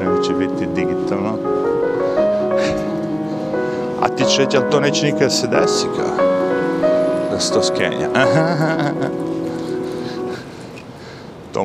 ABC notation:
X:1
M:3/4
L:1/16
Q:1/4=87
K:F#mix
V:1 name="Upright piano"
G4 F4 G A B c | d2 c6 B4 | c2 B6 G4 | c2 B2 d4 c4 |
c4 B6 z2 |]
V:2 name="Upright piano"
(3[F,,F]2 C2 E,2 (3F,2 E,2 C2 (3F2 C2 F2 | (3G,,2 F2 D,2 (3E,2 D,2 B,2 (3F2 B,2 F2 | (3G,,2 B,2 D,2 (3E,2 D,2 B,2 (3F2 B,2 F2 | (3F,,2 F2 E,2 (3F,2 E,2 B,2 (3F2 B,2 F2 |
(3F,,2 B,2 E,2 (3F,2 E,2 B,2 (3F2 B,2 F2 |]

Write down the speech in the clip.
nego će biti digitalno. A ti će reći, ali to neće nikada se desi, kao? Da se to skenja. to